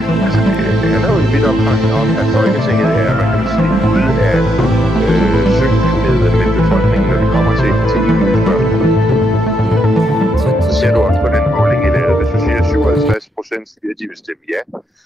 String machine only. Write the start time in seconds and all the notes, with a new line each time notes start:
Already playing: A3 C4 E4 A4
10.34 D4
10.52 D5
10.59 A4
12.18 F4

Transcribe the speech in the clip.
Altså, det, det handler jo i vidt omfang om, at Folketinget er, hvad kan man sige, ude af øh, synk med, med befolkningen, når det kommer til, til EU-spørgsmål. Mm. Så, Så ser du også på den måling, I lavede. Hvis du siger, at 57 procent siger, at de vil stemme ja